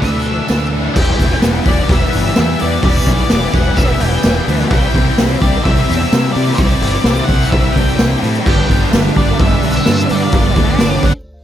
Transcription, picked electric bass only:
0.02 D2
0.50 D2
0.96 E1
1.19 E1
1.44 E1
1.66 E1
1.89 E1
2.15 G1
2.38 E2
2.62 E2
2.83 E1
3.07 B1
3.31 E1
3.54 E1
3.77 E1
4.01 E1
4.24 E1
4.48 D2
4.71 C2
4.95 C2
5.19 C2
5.42 C2
5.66 C2
5.89 E2
6.13 C3
6.36 C3
6.59 C2
6.82 G1
7.05 C2
7.29 C2
7.52 C2
7.76 C2
7.99 C2
8.23 A2
8.46 G1
8.70 G1
8.93 G1
9.17 G1
9.40 G1
9.64 B1
9.88 G2
10.11 G2
10.34 G1
10.57 D2
10.81 G1
11.03 G1

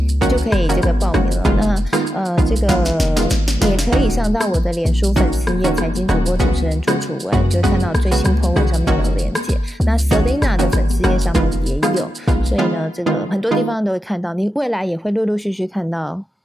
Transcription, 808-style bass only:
Already playing: C#2
0.52 F#1
0.83 G#1
1.14 F#1
1.45 F1
2.38 B1
3.00 F1
3.31 G#1
3.62 F1
3.93 D#1
4.85 A#1
5.47 D#1
5.78 F#1
6.09 D#1
6.40 C#2
7.33 F#2
7.94 B1
8.25 C#2
8.56 B1
8.87 F#1
9.80 C#2
10.42 F#1
10.73 G#1
11.04 F#1
11.35 F1
12.28 B1

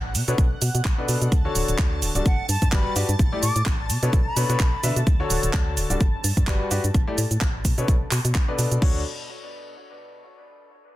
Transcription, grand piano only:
0.28 B2 D4 A4 B4 C#5
0.98 B2 D4 A4 B4 D5
1.45 D3 D4 F#4 A4 C#5
2.15 G3 D4 F#4 A4 D5
2.72 G3 F#4 G4 B4 D5
2.96 F#4 G4 B4 D5
3.32 A3 E4 G4 A4 D5
4.03 B2 D4 A4 B4 C#5
4.37 B2 D4 A4 B4 C#5
4.50 B2 D4 A4 B4 C#5
4.83 D3 D4 A4 B4 E5
5.20 D3 D4 F#4 A4 C#5
5.90 G3 D4 F#4 A4 D5
6.48 G3 F#4 G4 B4 D5
6.71 F#4 G4 B4 D5
7.07 A3 E4 G4 A4 D5
7.78 B2 D4 A4 B4 C#5
8.48 B2 D4 A4 B4 D5
8.82 D4 F#4 A4 C#5

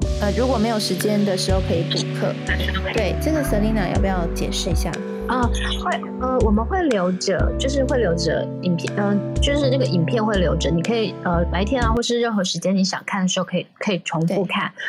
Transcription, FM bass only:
0.02 D2
1.49 F#2
1.76 D3
2.48 D2
2.97 D2
3.46 F#1
3.95 G1
5.21 A1
5.43 A1
6.19 C#2
6.41 C#2
7.40 C2
9.36 C2
9.63 C3
10.35 C2
11.33 C#2
11.82 D2

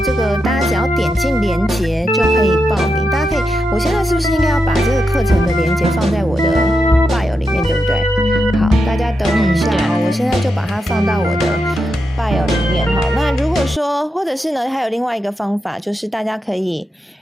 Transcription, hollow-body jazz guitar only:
0.44 D3 A3 C4 F4
2.23 D3 A3 C4 F4
5.30 F3 B3 E4
5.84 F3 B3 E4
6.56 A#3 E4 A4
8.72 A#3 E4 A4
9.61 A#3 E4 A4
11.77 D#3 A3 D4
12.31 D#3 A3 D4

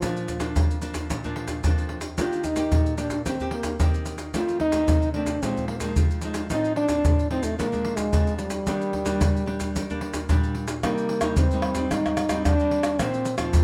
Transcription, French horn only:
Already playing: F3
2.18 F4
2.45 D#4
2.98 D4
3.26 C4
3.53 A#3
4.36 F4
4.61 D#4
5.13 D4
5.42 C4
5.68 A#3
5.76 A#3 C4
6.51 D#4
6.77 D4
7.31 C4
7.43 A3
7.59 A#3
7.96 G#3
8.38 G3
10.84 A#3
11.38 C4
11.92 D#4
12.46 D4
13.00 C4
13.38 F3

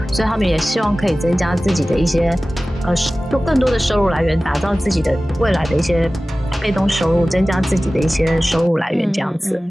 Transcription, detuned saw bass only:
0.09 A1
0.20 G1
1.43 G2
1.93 F1
3.42 F1
4.16 D2
4.91 D2
5.40 D2
5.90 C2
6.15 A1
7.14 C2
8.02 A1
8.13 G1

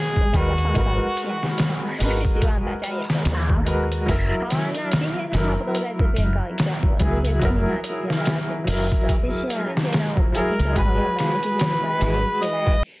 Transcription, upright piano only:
Already playing: G#3 B3 F#4 G#4
0.33 G#3 F#4 A#4 B4
0.74 G#3 F#4 A#4
0.79 B4
1.98 G#3 F#4 A#4
2.03 B4
3.65 G#3 F#4 A#4 B4
4.06 F#3 E4
4.11 A#4
5.32 F#3 E4
5.37 A#4
6.99 F#3 E4 G#4
7.39 F#3 E4
7.45 A#4
8.64 F#3 E4
8.69 A#4
10.32 F#3 E4 G#4
10.73 G#3 F#4 G#4
10.78 B4
11.98 G#3 F#4 G#4
12.03 B4

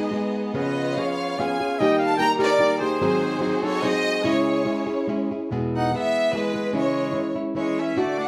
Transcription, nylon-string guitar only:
Already playing: G#3 B3 D#4 G#4
0.11 G#3 B3 D#4 G#4
0.54 C#3 F3 B3 C#4 G#4
0.97 F3 B3 C#4 G#4
1.38 F3 B3 C#4 G#4
1.61 B3 C#4 G#4
1.81 D#3 G3 A#3 D#4 G4
2.19 G3 A#3 D#4 G4
2.39 A#3 D#4 G4
2.59 G3 A#3 D#4 G4
2.81 A#3 D#4 G4
3.02 G#2 D#3 F#3 C4 D#4 G#4
3.39 F#3 C4 D#4 G#4
3.63 F#3 C4 D#4 G#4
3.83 F#3 C4 D#4 G#4
4.24 C#3 G#3 C#4 E4 G#4
4.65 G#3 C#4 E4 G#4
4.87 C#4 E4 G#4
5.08 G#3 C#4 E4 G#4
5.31 C#4 E4 G#4
5.51 E2 B2 E3 G#3 B3 G#4
5.92 E3 G#3 B3 G#4
6.32 E3 G#3 B3 G#4
6.54 E3 G#3 B3 G#4
6.73 C#3 E3 G#3 C#4 E4
7.13 E3 G#3 C#4 E4
7.36 G#3 C#4 E4
7.55 E3 G#3 C#4 E4
7.96 D3 A3 D4 F#4

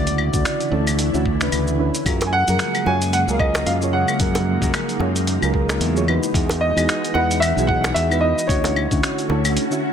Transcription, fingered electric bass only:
Already playing: D2
0.34 D2
0.72 D2
1.14 D2
1.52 D2
2.06 F#2
2.48 F#2
2.86 F#2
3.27 C#2
3.66 F#2
4.20 F#2
4.62 F#2
4.99 F#2
5.42 C#2
5.80 E2
6.34 E2
6.76 E2
7.15 E2
7.57 B1
7.95 E2
8.49 D2
8.91 D2
9.29 D2

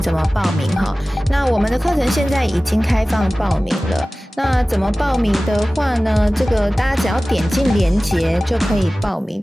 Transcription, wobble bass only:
0.04 D2
0.35 G2
0.76 G1
1.17 G1
1.26 D2
1.58 A1
1.67 A1
2.08 D2
2.28 D2
2.49 D2
3.31 A1
3.82 D#2
4.44 D2
4.53 D2
4.85 A1
4.94 A1
5.35 D2
5.55 D2
5.76 D2
6.57 A1
6.89 D2
7.09 D2
7.70 D#2
7.80 G1
8.11 D2
8.20 D2
8.61 G1
8.82 G2
9.02 G1

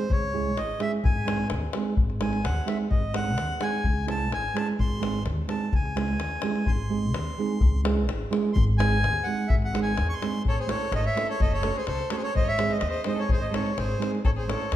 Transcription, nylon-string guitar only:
0.33 G#3 C#4 E4 G#4
0.79 G#3 C#4 E4 G#4
1.25 G#3 C4 D#4 G#4
1.74 G#3 C4 D#4 G#4
2.20 G#3 C4 D#4 G#4
2.65 G#3 C4 D#4 G#4
3.13 G#3 C4 D#4 G#4
3.59 G#3 C4 D#4 G#4
4.06 G#3 C#4 E4 G#4
4.53 G#3 C#4 E4 G#4
5.00 G#3 C4 D#4 G#4
5.47 G#3 C4 D#4 G#4
5.96 G#3 C#4 E4 G#4
6.43 G#3 C#4 E4 G#4
6.89 G#3 C4 D#4 G#4
7.38 G#3 C4 D#4 G#4
7.84 G#3 C#4 E4 G#4
8.31 G#3 C#4 E4 G#4
8.78 G#3 C4 D#4 G#4
9.26 G#3 C4 D#4 G#4
9.73 G#3 C4 D#4 G#4
10.21 G#3 C4 D#4 G#4
10.67 A3 C#4 E4 A4
11.15 A3 C#4 E4 A4
11.61 A3 C#4 F#4 A4
12.10 A3 C#4 F#4 A4
12.58 G#3 C4 D#4 G#4
13.05 G#3 C4 D#4 G#4
13.51 G#3 C4 D#4 G#4
13.98 G#3 C4 D#4 G#4
14.48 A3 C#4 E4 A4

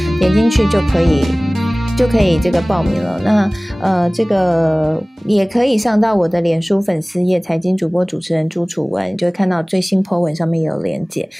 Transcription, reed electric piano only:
0.06 D#3 F3 G3 A#3 D4
0.39 A#3 C4
1.05 D#3 F3 G3 A#3 D4
1.38 D#3 F3 G3 A#3 D4
1.87 A#3 D4
2.19 D#3 F3 G3 A#3 C4
2.69 D#3 F3 G3 A#3 D#4
2.85 A#2 F3 G3 A3 D4
3.69 A#2 F3 G3 A3 D4
4.01 A#2 F3 G3 A3 F4
4.49 A3 F4
4.82 A#2 F3 G3 A3 D4
5.16 A3 F4
5.34 A#2 F3 G3 A3 F4
5.67 A3 D4
6.32 D#3 F3 G3 A#3 D4
6.66 D#3 F3 G3 A#3 D5
7.14 A#3 D#4
7.46 D#3 F3 G3 A#3 D4 D#5
7.79 A#3 D4 G5
7.98 D#3 F3 G3 A#3 D4 A5
8.31 A#3 D4

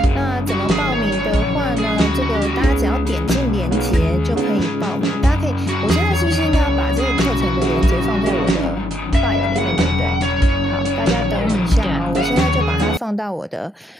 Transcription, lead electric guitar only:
0.49 F#4
0.71 G#4
0.92 C#5
1.78 G#4
2.01 F#4
2.22 F#4
5.69 F#4
5.90 G#4
6.13 C#5
6.99 G#4
7.20 F#4
7.42 F#4
9.15 E5
9.58 F#5
9.79 F#5
10.22 C#5
12.17 F#5
12.39 C#5
12.61 G#4
12.83 F#5

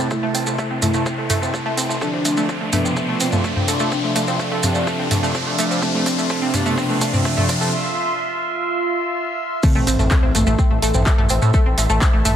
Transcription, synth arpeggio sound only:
0.00 C4
0.11 A3
0.23 A3
0.35 C4
0.47 A3
0.59 A3
0.71 C4
0.82 A3
0.94 A3
1.06 C4
1.18 A3
1.30 A3
1.42 C4
1.54 A3
1.66 A3
1.78 C4
1.90 A3
2.01 A3
2.14 C4
2.25 A3
2.37 A3
2.49 C4
2.61 A3
2.73 A3
2.85 C4
2.97 A3
3.09 A3
3.20 C4
3.33 A3
3.44 A3
3.56 C4
3.68 A3
3.80 A3
3.92 C4
4.04 A3
4.16 A3
4.28 C4
4.40 A3
4.52 A3
4.63 C4
4.75 A3
4.87 A3
4.99 C4
5.11 A3
5.23 A3
5.35 C4
5.47 A3
5.59 A3
5.71 C4
5.83 A3
5.94 A3
6.06 C4
6.18 A3
6.30 A3
6.42 C4
6.54 A3
6.66 A3
6.78 C4
6.90 A3
7.01 A3
7.13 C4
7.25 A3
7.37 A3
7.49 C4
7.61 A3
9.63 A3 A4
9.75 A3 A4
9.87 C4 C5
9.99 A3 A4
10.11 A3 A4
10.23 C4 C5
10.35 A3 A4
10.47 A3 A4
10.59 C4 C5
10.71 A3 A4
10.82 A3 A4
10.94 C4 C5
11.06 A3 A4
11.18 A3 A4
11.30 C4 C5
11.42 A3 A4
11.54 A3 A4
11.66 C4 C5
11.78 A3 A4
11.90 A3 A4
12.01 C4 C5
12.13 A3 A4
12.25 A3 A4

